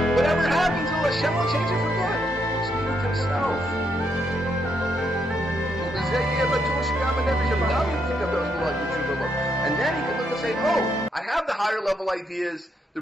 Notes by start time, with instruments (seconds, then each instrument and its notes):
Already playing: double bass section E1, timpani E2, cello section E2, grand piano E2 E4 C5 E5, trombone section E3 G#3, viola section E3 G#3, bassoon G#3, french horn section B3 E4, violin section B3 B4
0.00 grand piano G#4, oboe G#5
0.17 grand piano E4
0.33 grand piano G#4
0.51 grand piano E4
0.68 double bass section A1, grand piano A2, cello section A2, viola section E3 C4, violin section C5, oboe A5
0.87 grand piano C5
1.04 grand piano A4
1.21 grand piano G4, violin section D5, oboe B5
1.37 viola section A3, violin section A4 F5, grand piano A4, oboe D6
1.54 grand piano C5, violin section E5, oboe C6
1.70 grand piano B4, violin section D5, oboe B5
1.89 grand piano C5
2.03 grand piano E3, viola section C4 E4, violin section C5, oboe A5
2.22 grand piano C5
2.37 viola section E4, grand piano A4
2.53 grand piano G4
2.69 double bass section G1, cello section G2, viola section B3, grand piano A4, violin section A4, oboe E5
2.86 violin section A4, grand piano C5, oboe F5
3.03 violin section B4, grand piano B4, oboe G5
3.18 violin section G4, grand piano C5, oboe E5
3.34 double bass section F1, grand piano F2, cello section F2, viola section A3 D4, violin section A4, oboe F5
3.49 grand piano C5
3.67 grand piano A4
3.83 grand piano G4
3.98 viola section C4, grand piano A4, violin section B4 D5, oboe G5
4.16 grand piano C5
4.33 grand piano B4, violin section C5
4.47 grand piano C5
4.64 grand piano C3, viola section A3, violin section A4 C5, oboe F5
4.81 grand piano C5
4.97 grand piano A4, violin section B4, oboe G5
5.15 grand piano G4
5.30 double bass section E1, cello section E2, viola section G3 C4, grand piano A4, violin section C5, oboe A5
5.47 grand piano C5
5.63 grand piano B4
5.80 grand piano C5
5.96 grand piano D2, double bass section D2, cello section D2, viola section F3, violin section D5, oboe B5
6.13 grand piano D5
6.30 viola section E3, grand piano B4
6.47 grand piano A4
6.61 viola section D3 B3, grand piano B4, violin section B4
6.78 grand piano D5
6.95 violin section A4 E5, grand piano C5, oboe C6
7.11 grand piano D5
7.27 grand piano D2, viola section G3, violin section G4 D5, oboe B5
7.45 grand piano B4
7.59 grand piano F4, violin section A4
7.76 grand piano E4
7.93 viola section F3 B3, grand piano B4, violin section B4, oboe F5
8.11 grand piano D5
8.27 viola section D4, grand piano C5
8.44 grand piano D5
8.58 grand piano C2, double bass section C2, cello section C2, viola section E3 E4, violin section B4 C5, oboe G5
8.73 grand piano E5
8.89 grand piano C5
9.06 grand piano B4
9.22 viola section E3 C4, grand piano C5, violin section C5, oboe A5
9.37 grand piano E5
9.55 viola section C4, grand piano D5
9.72 grand piano E5
9.88 grand piano C2, violin section A4 B4, oboe G5
10.07 grand piano C5
10.20 grand piano E4, violin section D5
10.40 grand piano D4
10.53 viola section A3 E4, violin section C5, grand piano C5, oboe A5
10.72 grand piano E5
10.89 grand piano D5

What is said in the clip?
Whatever happens, Hashem will change it for good. He was speaking to himself. And then he could look and say, oh, I have the higher level ideas, the